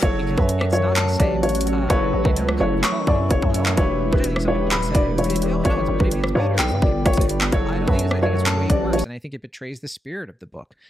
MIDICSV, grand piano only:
0, 0, Header, 1, 2, 480
1, 0, Start_track
1, 0, Tempo, 468750
1, 26, Time_signature, 4, 2, 24, 8
1, 9260, End_track
2, 0, Start_track
2, 0, Title_t, "Grand piano"
2, 0, Program_c, 0, 0
2, 0, Control_c, 0, 64, 127
2, 14, Note_on_c, 0, 54, 100
2, 23, Note_on_c, 0, 66, 91
2, 32, Note_on_c, 0, 69, 93
2, 40, Control_c, 0, 64, 0
2, 42, Note_on_c, 0, 73, 112
2, 236, Control_c, 0, 64, 127
2, 687, Note_off_c, 0, 54, 0
2, 692, Note_off_c, 0, 66, 0
2, 697, Note_off_c, 0, 69, 0
2, 701, Note_off_c, 0, 73, 0
2, 728, Note_on_c, 0, 54, 73
2, 737, Note_on_c, 0, 66, 75
2, 746, Note_on_c, 0, 69, 62
2, 755, Note_on_c, 0, 73, 85
2, 834, Note_off_c, 0, 54, 0
2, 843, Note_off_c, 0, 66, 0
2, 849, Note_on_c, 0, 54, 75
2, 852, Note_off_c, 0, 69, 0
2, 858, Note_on_c, 0, 66, 69
2, 862, Note_off_c, 0, 73, 0
2, 868, Note_on_c, 0, 69, 73
2, 877, Note_on_c, 0, 73, 77
2, 1636, Note_off_c, 0, 54, 0
2, 1641, Note_off_c, 0, 66, 0
2, 1646, Note_off_c, 0, 69, 0
2, 1650, Note_off_c, 0, 73, 0
2, 1692, Note_on_c, 0, 54, 76
2, 1701, Note_on_c, 0, 66, 64
2, 1710, Note_on_c, 0, 69, 67
2, 1720, Note_on_c, 0, 73, 81
2, 1918, Note_off_c, 0, 54, 0
2, 1926, Note_off_c, 0, 66, 0
2, 1931, Note_off_c, 0, 69, 0
2, 1934, Note_on_c, 0, 54, 108
2, 1935, Note_off_c, 0, 73, 0
2, 1943, Note_on_c, 0, 66, 86
2, 1952, Note_on_c, 0, 69, 93
2, 1962, Note_on_c, 0, 71, 121
2, 2607, Note_off_c, 0, 54, 0
2, 2612, Note_off_c, 0, 66, 0
2, 2617, Note_off_c, 0, 69, 0
2, 2621, Note_off_c, 0, 71, 0
2, 2649, Note_on_c, 0, 54, 75
2, 2658, Note_on_c, 0, 66, 72
2, 2667, Note_on_c, 0, 69, 67
2, 2677, Note_on_c, 0, 73, 83
2, 3547, Note_off_c, 0, 54, 0
2, 3552, Note_off_c, 0, 66, 0
2, 3557, Note_off_c, 0, 69, 0
2, 3561, Note_off_c, 0, 73, 0
2, 3612, Note_on_c, 0, 54, 68
2, 3621, Note_on_c, 0, 66, 62
2, 3631, Note_on_c, 0, 69, 70
2, 3640, Note_on_c, 0, 73, 81
2, 3841, Note_off_c, 0, 54, 0
2, 3846, Note_off_c, 0, 66, 0
2, 3849, Note_on_c, 0, 52, 100
2, 3851, Note_off_c, 0, 69, 0
2, 3855, Note_off_c, 0, 73, 0
2, 3858, Note_on_c, 0, 64, 91
2, 3868, Note_on_c, 0, 67, 91
2, 3877, Note_on_c, 0, 71, 103
2, 3880, Control_c, 0, 64, 0
2, 4059, Control_c, 0, 64, 127
2, 4525, Note_off_c, 0, 52, 0
2, 4530, Note_off_c, 0, 64, 0
2, 4534, Note_off_c, 0, 67, 0
2, 4539, Note_off_c, 0, 71, 0
2, 4571, Note_on_c, 0, 52, 74
2, 4581, Note_on_c, 0, 64, 72
2, 4590, Note_on_c, 0, 67, 74
2, 4599, Note_on_c, 0, 71, 86
2, 4678, Note_off_c, 0, 52, 0
2, 4688, Note_off_c, 0, 64, 0
2, 4694, Note_on_c, 0, 52, 73
2, 4697, Note_off_c, 0, 67, 0
2, 4703, Note_on_c, 0, 64, 72
2, 4704, Note_off_c, 0, 71, 0
2, 4712, Note_on_c, 0, 67, 70
2, 4722, Note_on_c, 0, 71, 86
2, 5479, Note_off_c, 0, 52, 0
2, 5483, Note_off_c, 0, 64, 0
2, 5488, Note_off_c, 0, 67, 0
2, 5493, Note_off_c, 0, 71, 0
2, 5533, Note_on_c, 0, 52, 70
2, 5542, Note_on_c, 0, 64, 72
2, 5551, Note_on_c, 0, 67, 69
2, 5561, Note_on_c, 0, 71, 80
2, 5762, Note_off_c, 0, 52, 0
2, 5765, Note_off_c, 0, 67, 0
2, 5766, Note_off_c, 0, 64, 0
2, 5771, Note_on_c, 0, 55, 100
2, 5774, Note_off_c, 0, 71, 0
2, 5780, Note_on_c, 0, 67, 88
2, 5789, Note_on_c, 0, 71, 89
2, 5799, Note_on_c, 0, 62, 113
2, 5800, Control_c, 0, 64, 0
2, 6008, Control_c, 0, 64, 127
2, 6446, Note_off_c, 0, 55, 0
2, 6451, Note_off_c, 0, 67, 0
2, 6455, Note_off_c, 0, 71, 0
2, 6460, Note_off_c, 0, 62, 0
2, 6496, Note_on_c, 0, 55, 78
2, 6505, Note_on_c, 0, 67, 64
2, 6514, Note_on_c, 0, 71, 72
2, 6523, Note_on_c, 0, 74, 89
2, 7391, Note_off_c, 0, 55, 0
2, 7396, Note_off_c, 0, 67, 0
2, 7400, Note_off_c, 0, 71, 0
2, 7405, Note_off_c, 0, 74, 0
2, 7451, Note_on_c, 0, 55, 66
2, 7460, Note_on_c, 0, 67, 62
2, 7470, Note_on_c, 0, 71, 58
2, 7479, Note_on_c, 0, 74, 75
2, 7681, Note_off_c, 0, 55, 0
2, 7686, Note_off_c, 0, 67, 0
2, 7690, Note_off_c, 0, 71, 0
2, 7694, Note_on_c, 0, 54, 100
2, 7695, Note_off_c, 0, 74, 0
2, 7703, Note_on_c, 0, 66, 93
2, 7713, Note_on_c, 0, 69, 96
2, 7718, Control_c, 0, 64, 0
2, 7722, Note_on_c, 0, 73, 110
2, 7882, Control_c, 0, 64, 127
2, 8368, Note_off_c, 0, 54, 0
2, 8372, Note_off_c, 0, 66, 0
2, 8377, Note_off_c, 0, 69, 0
2, 8382, Note_off_c, 0, 73, 0
2, 8408, Note_on_c, 0, 54, 75
2, 8417, Note_on_c, 0, 66, 77
2, 8426, Note_on_c, 0, 69, 62
2, 8436, Note_on_c, 0, 73, 87
2, 8514, Note_off_c, 0, 54, 0
2, 8523, Note_off_c, 0, 66, 0
2, 8529, Note_on_c, 0, 54, 72
2, 8532, Note_off_c, 0, 69, 0
2, 8538, Note_on_c, 0, 66, 69
2, 8542, Note_off_c, 0, 73, 0
2, 8548, Note_on_c, 0, 69, 71
2, 8557, Note_on_c, 0, 73, 78
2, 9260, Note_off_c, 0, 54, 0
2, 9260, Note_off_c, 0, 66, 0
2, 9260, Note_off_c, 0, 69, 0
2, 9260, Note_off_c, 0, 73, 0
2, 9260, End_track
0, 0, End_of_file